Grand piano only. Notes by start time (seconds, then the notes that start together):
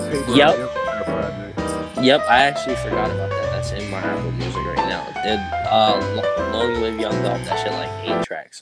Already playing: A3 B3 D4 D5
0.14 C5
0.33 E3 A3 A#3 D4
0.51 D5
0.76 C5
0.87 E5
1.06 E3 G3 A#3 C#4
1.57 E3 G3 A#3 D#4
1.97 E5
2.18 D#5
2.32 F5
2.56 E5
2.69 D5
2.91 F3 A3 B3 E4 C5
3.08 B4
3.31 C#5
3.44 D5
4.02 G#3 B3 D4 E4
4.55 C6
4.76 G3 B3 C4 E4 A5
4.93 G#5
5.16 F#5
5.30 G5
5.52 F5
5.66 E5
5.87 G3 B3 C4 E4 C5
6.02 B4
6.23 D5
6.36 G3 B3 C4 E4 C5
6.61 A#4
6.76 A4
6.98 E4
7.09 F#3 B3 C4 E4
7.51 A4 E5 F#5 A5
8.07 F3 A3 B3 E4 G4 D5 E5 G5